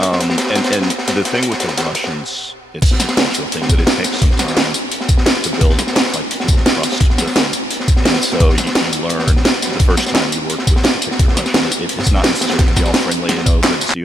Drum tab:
CC |----------------|----------------|x---------------|----------------|
HH |x-x-x-xxx-x-x-x-|xxxxx-x---------|x-x-x-x-x-x-x-x-|x-x-x-x-x-x-x-x-|
TB |----------------|----------------|--xx--x---x---x-|--xx--x---x---x-|
CP |----------------|----------------|----------------|----------------|
SD |-ooooooo-o-oo-oo|-oooo--o--------|-ooooo---o-oo-oo|-oooo----o-oo--o|
BD |o-o-o-o-o-o-o-o-|oooooooo--------|o---------o-----|o---------o-----|

CC |----------------|----------------|----------------|----------------|
HH |x-x-x-x-x-x-x-x-|x-x-x-x-x-x-xxxx|x-x-x-x-x-x-x-x-|x-x-x-x-x-x-x-x-|
TB |--xx--x---x---x-|--xx--x---x---x-|--xx--x---x---x-|--xx--x---x---x-|
CP |----------------|----------------|----------------|----------------|
SD |-ooooo---o-oo-oo|-oooo----o-ooo-o|-ooooo---o-oo-oo|-oooo----o-oo--o|
BD |o---------o-----|o---------o-----|o---------o-----|o---------o-----|

CC |----------------|----------------|
HH |x-x-x-x-x-x-x-xx|xxx-x-x-x-x-x-xx|
TB |--xx--x---x---x-|--xx--x---x---x-|
CP |----------------|------------x--x|
SD |-ooooo---o-oo-oo|ooooo---oo--o--o|
BD |o---------o-----|o-o-------o-----|